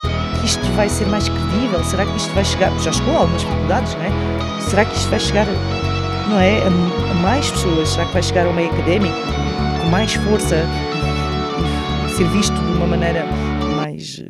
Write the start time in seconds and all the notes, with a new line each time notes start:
0.03 E1 E2 B2 E3 G#3 B3 C#4 E4 G#4 B4 G#5 C#6
0.07 E4 E5
0.33 E1 E4
0.51 G#5
0.60 B1 E3 G#3 B3 G#4
0.65 G#3 C#4 E4 F#5
0.90 E1 B4
1.08 E5
1.20 E1 E3 G#3 B3 G#4
1.24 E4
1.49 E3 G#3 B3 C#4 E4 G#4
1.53 G#3
1.65 D#5
1.78 E1 E3 G#3 B3 C#4 E4 B4
1.82 E4
2.06 E3 G#3 C#4 E4 G#4
2.11 C#5
2.24 C#5
2.35 E1 E2 B2 E3 G#3 B3 E4 G#4 B4
2.39 C#4
2.65 E1 E4
2.79 D#5
2.94 B1 E3 G#3 B3 C#4 E4 G#4 C#5
3.22 E1 B4
3.51 E1 E3 G#3 B3 E4 G#4
3.79 E3 G#3 B3 C#4 E4 G#4
4.08 E1 E3 G#3 B3 C#4 E4 B4
4.38 E3 G#3 C#4 E4 G#4 D#5
4.65 F#1 F#2 C#3 E3 A#3 C#4 F#4 A#4 C#6
4.69 A#3 E4 A#4 E5 F#5
4.96 F#1 F#4
5.13 G#5
5.25 C#2 C#3 E3 A#3 C#4 E4 F#4 A#4 F#5
5.54 F#1 C#5
5.71 E5
5.81 F#1 F#2 C#3 E3 A#3 E4 A#4
6.11 E3 A#3 C#4 E4 F#4 A#4
6.15 E3
6.31 D#5
6.39 F#1 C#3 E3 A#3 C#4 E4 C#5
6.44 F#4
6.69 E3 A#3 C#4 F#4 A#4
6.88 C#5
6.97 F#1 F#2 C#3 E3 A#3 E4 A#4
7.01 C#4 F#4 E5
7.26 F#1 F#4
7.45 D#5
7.55 C#2 C#3 E3 A#3 C#4 E4 F#4 A#4
7.60 C#5
7.85 F#1 C#5
8.13 F#1 F#2 C#3 E3 A#3 E4 A#4
8.43 E3 A#3 C#4 E4 F#4 A#4
8.70 F#1 C#3 E3 A#3 E4 C#5
8.75 C#4 F#4
9.01 E3 A#3 C#4 F#4 A#4 E5
9.28 D2 D3 F#3 A3 D4 A4 F#5
9.33 F#4
9.58 D2 F#4
9.76 A5
9.86 A1 D3 F#3 A3 D4 A4
9.90 F#4 G#5
10.15 D2 B4
10.35 F#5
10.42 D2 D3 F#3 A3 D4 A4
10.73 A3 D4 F#4 A4
10.77 F#3 A3
10.92 E5
11.01 D2 D3 F#3 A3 C#5
11.05 A3 D4 F#4
11.30 A3 F#4 A4
11.50 D5
11.59 D2 D3 F#3 A3 D4 A4
11.63 F#4 C#5
11.89 D2 F#4
12.05 E5
12.16 A1 D3 F#3 A3 D4 F#4 A4 D5
12.45 D2 B4
12.73 D2 D3 F#3 A3 D4 A4
13.02 F#3 A3 D4 F#4 A4
13.30 D2 D3 F#3 A3 D4 C#5
13.35 F#4
13.59 A3 C#4 F#4 A4 D5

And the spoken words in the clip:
que isto vai ser mais credível? Será que isto vai chegar? Já chegou a algumas faculdades, não é? Será que isto vai chegar, não é? A, mais pessoas? Será que vai chegar ao meio académico com mais força e, e ser visto de uma maneira mais